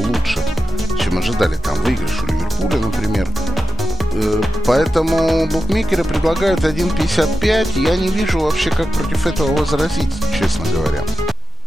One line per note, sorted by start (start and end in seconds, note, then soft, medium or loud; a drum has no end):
0.00 0.10 G#1 medium
0.00 0.56 G#3 medium
0.00 0.08 G#3 medium
0.00 0.16 C#4 loud
0.00 closed hi-hat medium
0.00 high woodblock soft
0.00 shaker soft
0.15 kick loud
0.15 clap loud
0.15 closed hi-hat medium
0.15 shaker soft
0.25 0.32 G#1 medium
0.25 0.35 A3 medium
0.25 closed hi-hat medium
0.25 shaker soft
0.36 0.42 G#1 loud
0.36 0.42 B3 medium
0.36 0.48 C#4 medium
0.36 open hi-hat loud
0.36 shaker medium
0.47 0.53 G#1 medium
0.47 0.53 D#4 loud
0.47 open hi-hat medium
0.47 shaker soft
0.57 11.32 G#3 medium
0.57 0.61 G#3 medium
0.57 0.75 F#4 loud
0.57 kick loud
0.57 closed hi-hat medium
0.57 shaker medium
0.68 0.74 G#1 medium
0.68 closed hi-hat medium
0.68 shaker soft
0.78 0.85 G#1 loud
0.78 0.85 A3 loud
0.78 open hi-hat loud
0.78 shaker medium
0.90 0.96 G#1 medium
0.90 1.01 F#4 medium
0.90 closed hi-hat medium
0.90 shaker soft
1.00 1.06 G#3 medium
1.00 kick loud
1.00 clap loud
1.00 closed hi-hat medium
1.00 high woodblock soft
1.00 shaker medium
1.11 1.17 D#1 medium
1.11 1.17 A3 medium
1.11 1.23 F#4 medium
1.11 closed hi-hat medium
1.11 shaker soft
1.22 1.28 D#1 loud
1.22 1.31 A3 medium
1.22 open hi-hat loud
1.22 shaker medium
1.32 1.39 D#1 medium
1.32 1.39 G#3 medium
1.32 1.50 F#4 loud
1.32 closed hi-hat medium
1.32 shaker soft
1.43 1.47 B3 medium
1.43 kick loud
1.43 closed hi-hat medium
1.43 shaker medium
1.54 1.60 G#1 medium
1.54 closed hi-hat medium
1.54 shaker soft
1.64 1.71 G#1 loud
1.64 1.74 G#3 medium
1.64 1.82 F#4 loud
1.64 open hi-hat loud
1.64 high woodblock medium
1.64 shaker loud
1.75 1.81 G#1 loud
1.75 1.81 G#3 medium
1.75 closed hi-hat medium
1.75 shaker soft
1.85 1.95 G#3 medium
1.85 kick loud
1.85 clap loud
1.85 closed hi-hat medium
1.85 shaker medium
1.97 2.03 G#1 medium
1.97 2.14 D#4 loud
1.97 closed hi-hat medium
1.97 shaker soft
2.07 2.14 G#1 loud
2.07 open hi-hat loud
2.07 shaker medium
2.18 2.24 G#1 medium
2.18 closed hi-hat medium
2.18 high woodblock soft
2.18 shaker soft
2.29 2.46 D#4 loud
2.29 kick loud
2.29 closed hi-hat medium
2.29 shaker medium
2.40 2.46 G#1 medium
2.40 2.49 G#3 medium
2.40 closed hi-hat medium
2.40 shaker soft
2.50 2.56 G#1 loud
2.50 2.60 G#3 medium
2.50 open hi-hat loud
2.50 shaker loud
2.61 2.67 G#1 medium
2.61 2.73 C#4 medium
2.61 closed hi-hat medium
2.61 shaker soft
2.71 kick loud
2.71 clap loud
2.71 closed hi-hat medium
2.71 shaker medium
2.83 2.89 G#1 medium
2.83 2.86 A3 medium
2.83 2.94 C#4 medium
2.83 closed hi-hat medium
2.83 high woodblock medium
2.83 shaker soft
2.93 2.99 G#1 loud
2.93 2.99 B3 loud
2.93 clap soft
2.93 open hi-hat loud
2.93 shaker medium
3.04 3.10 G#1 medium
3.04 3.21 C#4 loud
3.04 closed hi-hat medium
3.04 shaker soft
3.14 kick loud
3.14 closed hi-hat medium
3.14 shaker medium
3.25 3.31 G#1 medium
3.25 closed hi-hat medium
3.25 shaker soft
3.35 3.42 G#1 loud
3.35 3.45 G#3 medium
3.35 3.59 C#4 loud
3.35 open hi-hat loud
3.35 high woodblock soft
3.35 shaker loud
3.47 3.53 G#1 loud
3.47 3.53 B3 medium
3.47 closed hi-hat medium
3.47 shaker soft
3.57 3.64 A3 medium
3.57 kick loud
3.57 clap loud
3.57 closed hi-hat medium
3.57 shaker medium
3.68 3.74 G#1 medium
3.68 3.72 G#3 medium
3.68 closed hi-hat medium
3.68 shaker soft
3.79 3.85 G#2 loud
3.79 3.85 D#4 medium
3.79 3.90 F#4 medium
3.79 open hi-hat loud
3.79 shaker medium
3.89 3.96 G#1 loud
3.89 open hi-hat medium
3.89 shaker soft
4.00 4.04 G#3 medium
4.00 4.18 G#4 loud
4.00 kick loud
4.00 closed hi-hat medium
4.00 high woodblock medium
4.00 shaker medium
4.11 4.17 G#1 medium
4.11 closed hi-hat medium
4.11 shaker soft
4.22 4.28 G#1 loud
4.22 4.28 A3 loud
4.22 open hi-hat loud
4.22 shaker loud
4.32 4.39 G#1 medium
4.32 4.44 G#4 medium
4.32 closed hi-hat medium
4.32 shaker soft
4.43 4.49 G#3 medium
4.43 kick loud
4.43 clap loud
4.43 closed hi-hat medium
4.43 shaker medium
4.53 4.60 D#1 medium
4.53 4.60 A3 medium
4.53 4.65 G#4 medium
4.53 closed hi-hat medium
4.53 high woodblock soft
4.53 shaker soft
4.64 4.71 D#1 loud
4.64 4.74 A3 medium
4.64 open hi-hat loud
4.64 shaker medium
4.75 4.81 D#1 loud
4.75 4.81 G#3 medium
4.75 4.93 G#4 loud
4.75 closed hi-hat medium
4.75 shaker soft
4.85 4.90 B3 medium
4.85 kick loud
4.85 closed hi-hat medium
4.85 shaker medium
4.97 5.03 G#1 medium
4.97 closed hi-hat soft
4.97 shaker soft
5.07 5.14 G#1 loud
5.07 5.17 G#3 medium
5.07 5.25 G#4 medium
5.07 open hi-hat loud
5.07 shaker loud
5.18 5.24 G#1 loud
5.18 5.24 G#3 medium
5.18 closed hi-hat medium
5.18 high woodblock medium
5.18 shaker soft
5.29 5.38 G#3 medium
5.29 kick loud
5.29 clap loud
5.29 closed hi-hat medium
5.29 shaker medium
5.39 5.46 G#1 medium
5.39 5.57 D#4 loud
5.39 closed hi-hat medium
5.39 shaker soft
5.50 5.56 G#1 loud
5.50 open hi-hat loud
5.50 shaker medium
5.61 5.67 G#1 medium
5.61 closed hi-hat medium
5.61 shaker soft
5.72 5.89 D#4 loud
5.72 kick loud
5.72 closed hi-hat medium
5.72 high woodblock soft
5.72 shaker medium
5.83 5.89 G#1 medium
5.83 5.92 G#3 medium
5.83 closed hi-hat soft
5.83 shaker soft
5.93 5.99 G#1 loud
5.93 6.02 G#3 medium
5.93 open hi-hat loud
5.93 shaker loud
6.04 6.10 G#1 medium
6.04 6.15 D#4 medium
6.04 closed hi-hat medium
6.04 shaker soft
6.14 kick loud
6.14 clap loud
6.14 closed hi-hat medium
6.14 shaker medium
6.25 6.32 G#1 medium
6.25 6.29 A3 medium
6.25 6.37 D#4 medium
6.25 closed hi-hat soft
6.25 shaker soft
6.36 6.42 G#1 loud
6.36 6.42 B3 loud
6.36 clap soft
6.36 open hi-hat loud
6.36 high woodblock medium
6.36 shaker medium
6.47 6.53 G#1 medium
6.47 6.64 C#4 loud
6.47 closed hi-hat medium
6.47 shaker soft
6.57 kick loud
6.57 closed hi-hat medium
6.57 shaker medium
6.68 6.74 G#1 medium
6.68 closed hi-hat medium
6.68 shaker soft
6.79 6.85 G#1 loud
6.79 7.02 C#4 loud
6.79 open hi-hat loud
6.79 shaker loud
6.89 6.96 G#1 medium
6.89 closed hi-hat medium
6.89 high woodblock soft
6.89 shaker soft
7.00 7.06 A3 medium
7.00 kick loud
7.00 clap loud
7.00 closed hi-hat medium
7.00 shaker medium
7.11 7.17 G#2 medium
7.11 7.34 G#3 loud
7.11 closed hi-hat soft
7.11 shaker soft
7.21 7.28 G#1 loud
7.21 7.33 C#4 medium
7.21 open hi-hat loud
7.21 shaker medium
7.32 7.39 G#1 loud
7.32 7.36 D#4 medium
7.32 open hi-hat medium
7.32 shaker soft
7.43 7.47 G#3 medium
7.43 7.60 F#4 loud
7.43 kick loud
7.43 closed hi-hat medium
7.43 shaker soft
7.54 7.60 G#1 medium
7.54 closed hi-hat soft
7.54 shaker soft
7.65 7.71 G#1 loud
7.65 7.71 A3 loud
7.65 open hi-hat loud
7.65 shaker loud
7.75 7.82 G#1 medium
7.75 7.87 F#4 medium
7.75 closed hi-hat medium
7.75 shaker soft
7.86 7.92 G#3 medium
7.86 kick loud
7.86 clap loud
7.86 closed hi-hat medium
7.86 high woodblock soft
7.86 shaker medium
7.97 8.03 D#1 medium
7.97 8.03 A3 medium
7.97 8.08 F#4 medium
7.97 closed hi-hat medium
7.97 shaker soft
8.07 8.14 D#1 loud
8.07 8.17 A3 medium
8.07 open hi-hat loud
8.07 shaker medium
8.18 8.24 D#1 medium
8.18 8.24 G#3 medium
8.18 8.35 F#4 loud
8.18 closed hi-hat medium
8.18 shaker soft
8.29 8.33 B3 medium
8.29 kick loud
8.29 closed hi-hat medium
8.29 shaker medium
8.40 8.46 G#1 medium
8.40 closed hi-hat soft
8.40 shaker soft
8.50 8.57 G#1 loud
8.50 8.60 G#3 medium
8.50 8.68 F#4 loud
8.50 open hi-hat loud
8.50 high woodblock medium
8.50 shaker loud
8.61 8.67 G#1 loud
8.61 8.67 G#3 medium
8.61 closed hi-hat medium
8.61 shaker soft
8.72 8.81 G#3 medium
8.72 kick loud
8.72 clap loud
8.72 closed hi-hat medium
8.72 shaker soft
8.82 8.89 G#1 medium
8.82 9.00 D#4 loud
8.82 closed hi-hat medium
8.82 shaker soft
8.93 8.99 G#1 loud
8.93 open hi-hat loud
8.93 shaker loud
9.04 9.10 G#1 medium
9.04 closed hi-hat medium
9.04 high woodblock soft
9.04 shaker soft
9.14 9.32 D#4 medium
9.14 kick loud
9.14 closed hi-hat medium
9.14 shaker medium
9.25 9.31 G#1 medium
9.25 9.35 G#3 medium
9.25 closed hi-hat medium
9.25 shaker soft
9.36 9.42 G#1 loud
9.36 9.45 G#3 medium
9.36 open hi-hat loud
9.36 shaker medium
9.47 9.53 G#1 medium
9.47 9.58 C#4 medium
9.47 closed hi-hat medium
9.47 shaker soft
9.57 kick loud
9.57 clap loud
9.57 closed hi-hat medium
9.57 shaker soft
9.68 9.74 G#1 medium
9.68 9.72 A3 medium
9.68 9.80 C#4 medium
9.68 closed hi-hat medium
9.68 high woodblock medium
9.68 shaker soft
9.79 9.85 G#1 loud
9.79 9.85 B3 loud
9.79 clap soft
9.79 open hi-hat loud
9.79 shaker medium
9.90 9.96 G#1 medium
9.90 10.07 C#4 loud
9.90 closed hi-hat medium
9.90 shaker soft
10.00 kick loud
10.00 closed hi-hat medium
10.00 shaker medium
10.11 10.17 G#1 medium
10.11 closed hi-hat medium
10.11 shaker soft
10.21 10.28 G#1 loud
10.21 10.25 G#3 medium
10.21 10.45 C#4 medium
10.21 open hi-hat loud
10.21 high woodblock soft
10.21 shaker medium
10.32 10.39 G#1 medium
10.32 10.39 B3 medium
10.32 closed hi-hat medium
10.32 shaker soft
10.43 10.49 A3 medium
10.43 kick loud
10.43 clap loud
10.43 closed hi-hat medium
10.43 shaker medium
10.54 10.60 G#1 medium
10.54 10.58 G#3 medium
10.54 closed hi-hat medium
10.54 shaker soft
10.65 10.71 G#2 loud
10.65 10.71 D#4 medium
10.65 10.76 F#4 medium
10.65 open hi-hat loud
10.65 shaker medium
10.75 10.81 G#1 loud
10.75 open hi-hat medium
10.75 shaker soft
10.86 10.90 G#3 medium
10.86 11.03 G#4 loud
10.86 kick loud
10.86 closed hi-hat medium
10.86 high woodblock medium
10.86 shaker soft
10.97 11.03 G#1 medium
10.97 closed hi-hat medium
10.97 shaker soft
11.07 11.14 G#1 loud
11.07 11.14 A3 loud
11.07 open hi-hat loud
11.07 shaker medium
11.18 11.24 G#1 medium
11.18 11.30 G#4 medium
11.18 closed hi-hat medium
11.18 shaker soft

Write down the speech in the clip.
лучше, чем ожидали. Там выигрыш у Ливерпуля, например. Э, поэтому букмекеры предлагают 1.55. Я не вижу вообще, как против этого возразить, честно говоря.